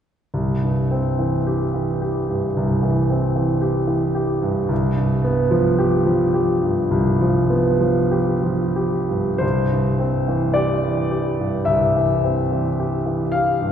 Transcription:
0.34 2.52 C2 soft
0.62 1.08 G2 soft
0.91 1.36 C4 soft
1.19 1.63 E3 soft
1.47 1.90 G4 soft
1.74 2.18 E3 soft
2.02 2.45 G4 soft
2.29 2.73 G2 soft
2.57 4.67 C2 soft
2.83 3.26 E3 soft
3.10 3.52 C4 soft
3.36 3.78 E3 soft
3.61 4.05 G4 soft
3.87 4.31 E3 soft
4.15 4.59 G4 soft
4.42 4.70 G2 soft
4.69 6.87 C2 soft
4.97 5.41 G2 soft
5.24 5.69 B3 soft
5.51 5.96 F3 soft
5.79 6.24 G4 soft
6.06 6.51 F3 soft
6.34 6.80 G4 soft
6.63 7.09 G2 soft
6.91 9.38 C2 soft
7.21 7.69 F3 soft
7.50 8.00 B3 soft
7.80 8.31 F3 soft
8.11 8.64 G4 soft
8.43 8.97 F3 soft
8.76 9.29 G4 soft
9.09 9.41 G2 soft
9.38 11.64 C2 soft
9.38 10.54 C5 medium
9.71 10.17 G2 soft
9.99 10.44 C4 soft
10.28 10.72 E3 soft
10.54 11.00 G4 soft
10.54 11.67 D5 medium
10.83 11.28 E3 soft
11.11 11.57 G4 soft
11.39 11.85 G2 soft
11.65 13.72 C2 soft
11.65 13.32 E5 medium
11.96 12.41 E3 soft
12.24 12.68 C4 soft
12.52 12.96 E3 soft
12.79 13.23 G4 soft
13.06 13.50 E3 soft
13.32 13.72 G4 soft
13.32 13.72 F5 medium
13.61 13.72 G2 soft

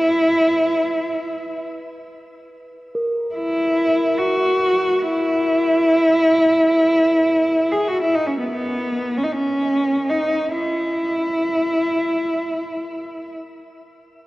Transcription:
0.00 1.63 E4 medium
0.00 4.09 B4 medium
2.95 11.49 A#4 soft
3.35 4.20 E4 medium
4.18 5.04 F#4 medium
5.03 7.73 E4 medium
7.72 7.89 G#4 medium
7.88 8.01 F#4 medium
8.02 8.16 E4 medium
8.15 8.28 D#4 medium
8.27 8.37 C#4 medium
8.40 8.51 B3 medium
8.51 9.19 B3 medium
9.17 9.25 C#4 medium
9.24 9.34 D#4 medium
9.32 10.11 C#4 medium
10.09 10.53 D#4 medium
10.51 13.31 E4 medium

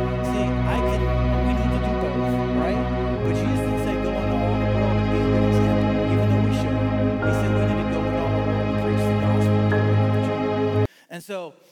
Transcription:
0.00 3.19 B1 soft
0.00 0.23 B2 soft
0.00 3.19 B2 soft
0.00 2.11 B3 soft
0.00 3.20 B3 soft
0.00 3.19 F#4 soft
0.00 3.20 D#5 soft
0.24 0.72 B2 soft
0.72 1.22 B2 soft
0.72 3.69 B5 soft
1.24 1.72 B2 medium
1.73 2.73 B2 soft
2.23 3.28 B3 soft
2.74 3.28 B2 soft
3.23 7.21 G#1 soft
3.23 7.21 G#2 soft
3.23 3.72 G#2 medium
3.23 7.18 C4 soft
3.23 7.21 G#4 soft
3.23 7.18 D#5 soft
3.74 4.23 G#2 soft
4.24 4.73 G#2 soft
4.74 5.23 G#2 soft
5.24 5.73 G#2 medium
5.74 6.72 G#2 soft
6.24 10.14 G#3 soft
6.74 7.22 G#2 soft
7.22 10.86 G#1 soft
7.22 10.86 G#2 soft
7.22 7.71 G#2 medium
7.22 10.86 C4 soft
7.22 10.86 G#4 soft
7.22 10.86 D#5 soft
7.22 10.18 F6 soft
7.73 8.21 G#2 soft
8.23 8.71 G#2 soft
8.73 9.21 G#2 soft
9.22 9.71 G#2 medium
9.72 10.72 G#2 soft
9.72 10.86 G#6 soft
10.23 10.86 G#3 soft
10.73 10.86 G#2 soft

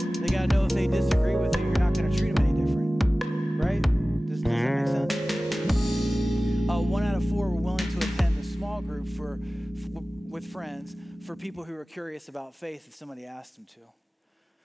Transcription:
0.00 1.48 F3 medium
0.00 1.49 G#3 medium
0.00 1.50 A#3 medium
0.00 1.47 C#4 medium
0.00 0.70 F4 medium
0.00 closed hi-hat medium
0.14 closed hi-hat medium
0.28 1.12 C2 medium
0.28 closed hi-hat medium
0.50 kick medium
0.70 0.91 F4 medium
0.70 0.91 A#4 medium
0.70 closed hi-hat medium
0.92 1.11 G#4 medium
0.92 1.10 C#5 medium
1.11 1.47 A#1 medium
1.11 1.33 A#4 medium
1.11 1.33 D#5 medium
1.11 kick loud
1.11 closed hi-hat medium
1.34 1.74 G#4 medium
1.34 1.73 C#5 medium
1.52 2.24 G#1 medium
1.52 2.33 D#3 medium
1.52 2.36 F#3 medium
1.52 2.34 G#3 medium
1.52 2.37 C4 medium
1.52 cross-stick loud
1.52 closed hi-hat medium
1.75 kick medium
1.95 closed hi-hat medium
2.18 closed hi-hat soft
2.34 2.72 C#2 loud
2.34 4.81 D#3 medium
2.34 4.82 G#3 medium
2.34 4.82 A#3 medium
2.34 kick loud
2.38 4.83 C#4 medium
2.38 4.42 F4 medium
3.01 kick medium
3.21 cross-stick loud
3.62 4.16 A#1 medium
3.84 kick medium
4.45 4.68 A#2 medium
4.68 5.03 C#3 medium
4.86 5.08 F4 soft
4.86 5.08 C5 medium
5.09 5.27 G#4 medium
5.09 5.27 C#5 medium
5.09 snare medium
5.28 5.50 F4 medium
5.28 5.49 A#4 medium
5.28 snare medium
5.51 5.90 D#4 soft
5.51 5.74 G#4 medium
5.51 snare medium
5.64 10.10 F3 medium
5.64 10.13 G#3 medium
5.69 10.16 A#1 medium
5.69 10.16 A#3 medium
5.69 10.19 C#4 medium
5.69 kick medium
5.69 crash medium
5.75 10.21 G#4 medium
7.79 snare medium
8.01 snare medium
8.19 kick medium

